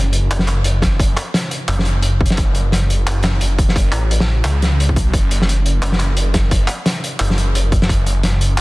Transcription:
Already playing: detuned saw bass F#1
0.13 closed hi-hat
0.31 clap, closed hi-hat
0.39 snare
0.47 clap, closed hi-hat
0.64 detuned saw bass F#1, closed hi-hat
0.82 kick, snare, closed hi-hat
1.00 kick, closed hi-hat
1.17 clap, closed hi-hat
1.34 snare, closed hi-hat
1.51 closed hi-hat
1.68 detuned saw bass F#1, clap, closed hi-hat
1.79 snare
1.85 closed hi-hat
2.03 closed hi-hat
2.21 kick
2.26 closed hi-hat
2.30 snare
2.37 detuned saw bass F#1, kick, closed hi-hat
2.55 closed hi-hat
2.72 snare, closed hi-hat
2.90 closed hi-hat
3.07 clap, closed hi-hat
3.23 clap, snare, closed hi-hat
3.41 detuned saw bass F#1, closed hi-hat
3.59 kick, closed hi-hat
3.69 snare
3.76 kick, closed hi-hat
3.92 detuned saw bass A1, clap, closed hi-hat
4.11 closed hi-hat
4.20 snare
4.44 detuned saw bass C#2, clap, closed hi-hat
4.62 snare, closed hi-hat
4.80 closed hi-hat
4.89 detuned saw bass C2, kick
4.96 kick, closed hi-hat
5.13 detuned saw bass F#1, kick, closed hi-hat
5.31 closed hi-hat
5.42 snare
5.49 closed hi-hat
5.66 closed hi-hat
5.82 clap, closed hi-hat
5.92 snare
6.00 clap, closed hi-hat
6.17 detuned saw bass F#1, closed hi-hat
6.34 kick, snare, closed hi-hat
6.51 kick, closed hi-hat
6.68 clap, closed hi-hat
6.86 snare, closed hi-hat
7.04 closed hi-hat
7.20 detuned saw bass F#1, clap, closed hi-hat
7.30 snare
7.38 closed hi-hat
7.55 closed hi-hat
7.72 kick, closed hi-hat
7.82 snare
7.89 detuned saw bass F#1, kick, closed hi-hat
8.06 closed hi-hat
8.23 snare, closed hi-hat
8.41 closed hi-hat

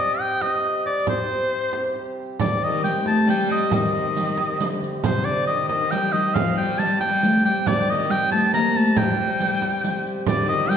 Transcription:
Already playing: harmonium C3 G3, shawm D#5
0.19 shawm G5, frame drum
0.42 shawm D#5, frame drum
0.86 shawm D5, frame drum
1.07 shawm C5, frame drum
1.73 frame drum
1.95 frame drum
2.40 harmonium C3 G3, viola da gamba D3, shawm D5, riq, frame drum
2.62 viola da gamba D#3, shawm D#5
2.84 shawm G5, riq, frame drum
3.04 viola da gamba A3, shawm A5, frame drum
3.27 viola da gamba G3, shawm G5, riq
3.50 shawm D#5, riq, frame drum
3.72 viola da gamba D#3, shawm D#5, riq, frame drum
4.15 riq, frame drum
4.38 frame drum
4.60 viola da gamba D3, riq
4.82 riq, frame drum
5.04 viola da gamba C3, shawm C5, riq, frame drum
5.25 viola da gamba D3, shawm D5
5.47 viola da gamba D#3, shawm D#5, frame drum
5.54 viola da gamba D3 D#3
5.68 viola da gamba D#3, shawm D#5, frame drum
5.91 viola da gamba G3, shawm G5, riq
6.13 viola da gamba D#3, shawm D#5, riq, frame drum
6.34 viola da gamba F3, shawm F5, riq, frame drum
6.57 viola da gamba G3, shawm G5
6.78 shawm A5, riq
7.00 viola da gamba G3, shawm G5, riq, frame drum
7.23 viola da gamba A3, riq, frame drum
7.45 viola da gamba G3, shawm G5, riq, frame drum
7.65 harmonium C3 G3, viola da gamba D3, shawm D5, riq, frame drum
7.89 viola da gamba D#3, shawm D#5
8.10 viola da gamba G3, shawm G5, riq, frame drum
8.32 viola da gamba A3, shawm A5, frame drum
8.54 viola da gamba A#3, shawm A#5, riq
8.75 viola da gamba A3, shawm A5, riq, frame drum
8.96 viola da gamba G3, shawm G5, riq, frame drum
9.06 viola da gamba F3
9.11 viola da gamba G3
9.40 riq, frame drum
9.62 frame drum
9.84 riq
10.05 riq, frame drum
10.27 viola da gamba D3, shawm D5, riq, frame drum
10.48 viola da gamba D#3, shawm D#5
10.69 viola da gamba G3, shawm G5, riq, frame drum

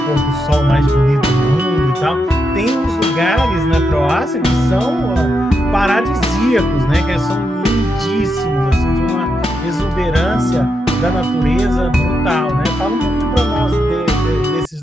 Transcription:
Already playing: analog synth lead E4
0.16 upright bass E1, analog synth lead D4, vibraphone D4, closed hi-hat
0.52 vibraphone E4, kick, closed hi-hat
0.70 upright bass B1
0.87 analog synth lead G#4, closed hi-hat
1.21 upright bass G#1, vibraphone D4, analog synth lead F#4, snare, closed hi-hat
1.59 vibraphone D4, closed hi-hat
1.77 upright bass E2
1.95 vibraphone F#4, closed hi-hat
2.28 upright bass A1, vibraphone C4, analog synth lead E4, kick, closed hi-hat
2.66 snare, closed hi-hat
2.84 upright bass E2
3.02 vibraphone E4, snare, closed hi-hat
3.37 upright bass A1, vibraphone E4, kick, closed hi-hat
3.73 vibraphone F#4, kick, closed hi-hat
3.91 upright bass E2
4.09 closed hi-hat
4.42 upright bass C2, analog synth lead B3, vibraphone E4, snare, closed hi-hat
4.80 vibraphone E4, closed hi-hat
4.98 upright bass B1
5.16 vibraphone G4, kick, closed hi-hat
5.50 upright bass E1, tine electric piano G3 B3 D4 F#4, vibraphone B3, analog synth lead D4, kick, closed hi-hat
5.85 analog synth lead F#4, closed hi-hat
6.05 upright bass B1
6.20 vibraphone D4, analog synth lead E4, snare, closed hi-hat
6.58 upright bass E1, tine electric piano G3 B3 D4 F#4, vibraphone D4, closed hi-hat
6.91 analog synth lead D4, vibraphone E4, kick, snare, closed hi-hat
7.12 upright bass B1
7.30 closed hi-hat
7.63 upright bass G1, vibraphone D4, analog synth lead G4, snare, closed hi-hat
8.01 vibraphone D4, closed hi-hat
8.19 upright bass E1
8.37 vibraphone F#5, closed hi-hat
8.71 upright bass E1, vibraphone B3, analog synth lead E4, kick, closed hi-hat
9.07 tine electric piano G3 B3 D4 F#4, closed hi-hat
9.26 upright bass B1
9.43 analog synth lead D4, vibraphone D4, snare, closed hi-hat
9.79 upright bass E1, vibraphone D4, closed hi-hat
10.14 tine electric piano G3 B3 D4 F#4, analog synth lead B3, vibraphone E4, kick, snare, closed hi-hat
10.33 upright bass B1
10.52 closed hi-hat
10.87 upright bass G1, analog synth lead B3, vibraphone D4, snare, closed hi-hat
11.23 vibraphone D4, closed hi-hat
11.41 upright bass E1
11.58 vibraphone F#4, closed hi-hat
11.93 upright bass E1, tine electric piano G#3 B3 D4 F#4, vibraphone B3, analog synth lead D4, kick, closed hi-hat
12.30 analog synth lead F#4, closed hi-hat
12.49 upright bass B1
12.65 vibraphone D4, analog synth lead E4, snare, closed hi-hat
13.00 upright bass E1, tine electric piano G#3 B3 D4 F#4, analog synth lead D4, vibraphone D4, closed hi-hat
13.36 vibraphone E4, kick, snare, closed hi-hat
13.56 upright bass B1
13.72 analog synth lead G#4, closed hi-hat
14.08 upright bass G#1, vibraphone D4, analog synth lead F#4, snare, closed hi-hat
14.44 vibraphone D4, closed hi-hat
14.62 upright bass G#1

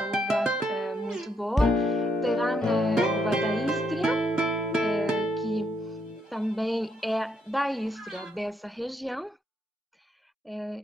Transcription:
Already playing: resonator guitar played with a steel bar C5
0.13 resonator guitar played with a steel bar G5
0.30 resonator guitar played with a steel bar E5
0.46 resonator guitar played with a steel bar C5
0.62 resonator guitar played with a steel bar A4
1.57 steel-string acoustic guitar A#2 F3 A#3 D4, kick
1.61 steel-string acoustic guitar G#4
2.26 steel-string acoustic guitar D4
2.61 steel-string acoustic guitar A2 E3
2.66 steel-string acoustic guitar C#4 E4
2.70 steel-string acoustic guitar A4
2.97 resonator guitar played with a steel bar G4 C5
3.32 resonator guitar played with a steel bar G4 C5
3.68 resonator guitar played with a steel bar G4 C5
4.04 resonator guitar played with a steel bar E4 A4
4.38 resonator guitar played with a steel bar E4 A4
4.74 resonator guitar played with a steel bar E4 A4
5.09 resonator guitar played with a steel bar A4

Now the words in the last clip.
uva é muito boa. Terá a uva da Istria, é, que também é da Istria, dessa região. É,